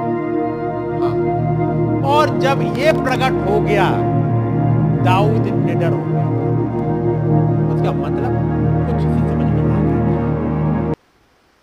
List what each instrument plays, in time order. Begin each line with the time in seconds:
Already playing: ambient pad A#2 D#3 A#3 D#4 F4
0.06 cello section C#2
0.39 ambient pad G#3
0.98 ambient pad C#4
7.55 cello section D#2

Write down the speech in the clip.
हाँ। और जब ये प्रकट हो गया, दाऊद निडर हो गया था। उसका मतलब कुछ इसे समझ में आ गया था।